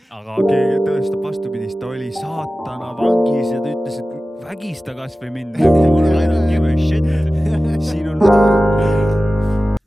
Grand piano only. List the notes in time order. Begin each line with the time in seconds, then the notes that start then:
0.37 G3 D4
0.41 A4 A#4
0.46 F5
2.16 G5
2.37 G5 A#5
2.59 A5 C6
2.80 A#5 D6
2.98 A#3 F4 A4
3.05 C5 D5
5.59 D#3 A#3 F4
5.63 G4 C5 D5
8.21 G#3 G4
8.25 A#4 C5 F5